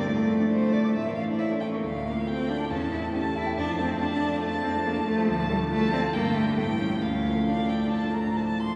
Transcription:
<<
  \new Staff \with { instrumentName = "Violin" } { \time 4/4 \key d \minor \tempo 4 = 136 d''4 c''8 d''8 e''8 f''8 e''8 g''8 | f''4 g''4 a''4 a''4 | a''4 a''4 a''2 | a''4 a''4 g''4 g''4 |
f''4 f''8 g''8 a''8 bes''8 a''8 c'''8 | }
  \new Staff \with { instrumentName = "Cello" } { \time 4/4 \key d \minor a2~ a16 bes16 cis'16 d'16 e'16 d'16 cis'16 bes16 | a8 bes8 c'8 d'8 cis'8 e'8 cis'8 e'8 | d'8 c'8 d'4 a8 c'8 bes8 a8 | f8 g8 a8 c'8 bes8 a8 a8 cis'8 |
cis'4 d'2 r4 | }
  \new Staff \with { instrumentName = "Grand piano" } { \time 4/4 \key d \minor a,16 a16 f16 d'16 d''16 f'16 d''16 d'''16 a,16 e16 a16 e'16 cis''16 a'16 e''16 cis'''16 | d,16 a,16 a16 f'16 a'16 f'16 f''16 a''16 e,16 e16 a16 e'16 g'16 a'16 e''16 g''16 | f,16 f16 a16 d'16 f'16 a'16 d''16 f''16 d''16 a'16 d'16 f16 a16 f16 a16 f16 | d,16 a,16 a16 d'16 f'16 a'16 d''16 f''16 g,16 d16 g16 d'16 a,16 e16 g16 cis'16 |
d,16 a,16 f16 a16 f'16 a16 a'16 f''16 a'16 f'16 a16 a,16 f16 a,16 f16 a,16 | }
>>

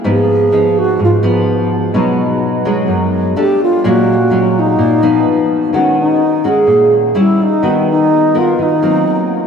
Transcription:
<<
  \new Staff \with { instrumentName = "Alto flute" } { \time 4/4 \key ees \minor \tempo 4 = 127 aes'4. ges'8 f'8 r4. | r2. g'8 f'8 | ges'4. ees'2~ ees'16 r16 | des'8 ees'4 aes'4 r8 fes'8 ees'8~ |
ees'8 ees'4 f'8 ees'4. r8 | }
  \new Staff \with { instrumentName = "Nylon-string guitar" } { \time 4/4 \key ees \minor << { <f ces' ees'>4 <f ces' ees'>4. <f ces' ees'>4. | <fis gis dis'>4. <fis gis dis'>4. <a d' g'>4 | <ges aes des'>8 r8 <ges aes des'>4 r8 <f ces' ees'>4. | <aes des' ges'>4 r8 <aes des' ges'>4. <g des' fes'>8 r8 |
<ces' ges' bes'>4 r8 <ces' ges' bes'>4 <ges bes c'>4. | } \\ { aes,2 aes,2 | b,2 fis,4 r4 | bes,2 bes,4 r4 | ees2 bes,4 r4 |
ees2 ees4 r4 | } >> }
>>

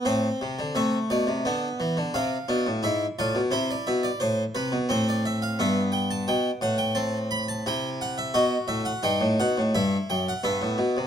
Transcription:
<<
  \new Staff \with { instrumentName = "Harpsichord" } { \time 4/4 \key a \minor \tempo 4 = 87 << { c''4 e''8 d''4. f''4 | e''8 d''8 c''16 d''16 e''16 d''16 c''8 b'8 c''16 d''16 e''16 f''16 | e''8 g''16 a''16 g''8 fis''16 g''16 a''8 b''16 a''16 g''8 fis''16 e''16 | dis''8 e''16 fis''16 g''8 fis''8 e''8 g''16 fis''16 e''4 | } \\ { c'4 a4 b4 c'8 d'8 | e'8 f'8 e'2 c'4 | b2 c'4 e'4 | fis'4 dis'4 e'4 b4 | } >> }
  \new Staff \with { instrumentName = "Harpsichord" } { \clef bass \time 4/4 \key a \minor a,8 c16 d16 c8 b,16 c16 d8 e16 d16 c8 b,16 a,16 | gis,8 a,16 b,16 c8 b,8 a,8 c16 b,16 a,4 | g,4 b,8 a,4. c4 | b,8 a,8 g,16 a,16 b,16 a,16 g,8 fis,8 g,16 a,16 b,16 c16 | }
>>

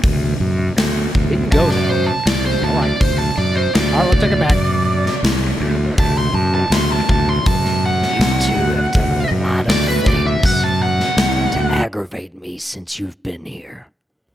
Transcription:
<<
  \new Staff \with { instrumentName = "Lead electric guitar" } { \time 4/4 \key d \mixolydian \tempo 4 = 81 r2 a''16 d''16 c''16 a''16 d''16 c''16 a''16 d''16 | c''16 a''16 d''16 c''16 d''2 r4 | a''16 c'''16 a''16 a''16 c'''16 a''16 a''16 c'''16 a''8 fis''4.~ | fis''8 r8 d''16 b'16 d''16 e''16 fis''16 a''16 fis''4. | }
  \new Staff \with { instrumentName = "Fingered electric bass" } { \clef bass \time 4/4 \key d \mixolydian d,8 fis,8 d,8 d,8 fis,4 c,8 d,8 | d,8 fis,8 d,8 d,8 fis,4 c,8 d,8 | d,8 fis,8 d,8 d,8 fis,4 c,8 d,8 | d,8 fis,8 d,8 d,8 fis,4 c,8 d,8 | }
  \new DrumStaff \with { instrumentName = "Drums" } \drummode { \time 4/4 <hho bd>4 <hho sn>8 bd8 <hho bd>16 sn8. <hho sn>4 | <hho bd>4 <hho sn>8 bd8 <hho bd>8. sn16 <hho sn>4 | <hho bd>4 <hho sn>8 bd8 <hho bd>16 sn8 sn16 <hho sn>4 | <hho bd>4 <hho sn>8 bd8 <hho bd>8. sn16 <hho sn>4 | }
>>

